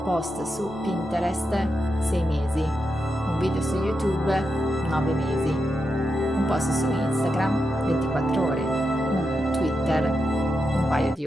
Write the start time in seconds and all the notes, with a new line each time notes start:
Already playing: D2 A2 D4 F4 E5
2.06 D3
2.25 C4
2.60 G4
5.34 E5
10.62 A4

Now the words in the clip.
post su Pinterest sei mesi, un video su YouTube nove mesi, un post su Instagram 24 ore, un Twitter un paio di